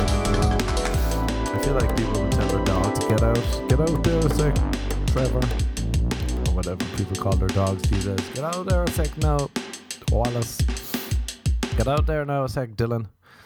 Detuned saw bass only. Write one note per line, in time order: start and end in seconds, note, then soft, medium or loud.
0.25 0.53 E1 medium
0.51 0.93 F#1 loud
0.94 1.44 A1 loud
1.63 2.13 E1 medium
2.15 2.30 A1 medium
2.32 2.82 A1 loud
3.70 4.40 A1 medium
4.39 5.06 G1 medium
5.08 5.58 A1 medium
5.77 6.04 A1 medium
6.03 6.44 B1 loud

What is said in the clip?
I'm in the room?" I feel like people would tell their dog to get out, get out there a sec, Trevor, or whatever people call their dogs these days. Get out there a sec now, Wallace. Get out there now a sec, Dylan.